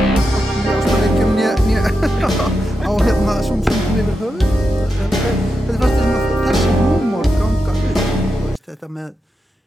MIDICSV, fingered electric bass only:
0, 0, Header, 1, 3, 480
1, 0, Start_track
1, 0, Key_signature, -3, "minor"
1, 0, Tempo, 708383
1, 115, Time_signature, 4, 2, 24, 8
1, 5797, End_track
2, 0, Start_track
2, 0, Title_t, "Fingered electric bass"
2, 0, Program_c, 0, 33
2, 0, Note_on_c, 0, 24, 94
2, 84, Note_off_c, 0, 24, 0
2, 112, Note_on_c, 0, 24, 84
2, 565, Note_off_c, 0, 24, 0
2, 598, Note_on_c, 0, 29, 81
2, 896, Note_off_c, 0, 29, 0
2, 1070, Note_on_c, 0, 30, 84
2, 1523, Note_off_c, 0, 30, 0
2, 1548, Note_on_c, 0, 24, 87
2, 2002, Note_off_c, 0, 24, 0
2, 2028, Note_on_c, 0, 24, 91
2, 2481, Note_off_c, 0, 24, 0
2, 2509, Note_on_c, 0, 29, 91
2, 2810, Note_off_c, 0, 29, 0
2, 2991, Note_on_c, 0, 30, 84
2, 3443, Note_off_c, 0, 30, 0
2, 3468, Note_on_c, 0, 24, 84
2, 3922, Note_off_c, 0, 24, 0
2, 3948, Note_on_c, 0, 24, 85
2, 4402, Note_off_c, 0, 24, 0
2, 4428, Note_on_c, 0, 29, 91
2, 4729, Note_off_c, 0, 29, 0
2, 4912, Note_on_c, 0, 30, 91
2, 5364, Note_off_c, 0, 30, 0
2, 5386, Note_on_c, 0, 24, 89
2, 5797, Note_off_c, 0, 24, 0
2, 5797, End_track
3, 0, Start_track
3, 0, Title_t, "Muted fingered electric bass strokes"
3, 920, Note_on_c, 9, 29, 40
3, 988, Note_off_c, 9, 29, 0
3, 2831, Note_on_c, 9, 29, 37
3, 2898, Note_off_c, 9, 29, 0
3, 4749, Note_on_c, 9, 29, 40
3, 4817, Note_off_c, 9, 29, 0
3, 5797, End_track
0, 0, End_of_file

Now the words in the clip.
hvorki í ástalegjum á hérna súmfundum yfir höfuð. Þú veist, Hvernig fannst þér svona þessi húmor ganga upp? Þú veist, þetta með,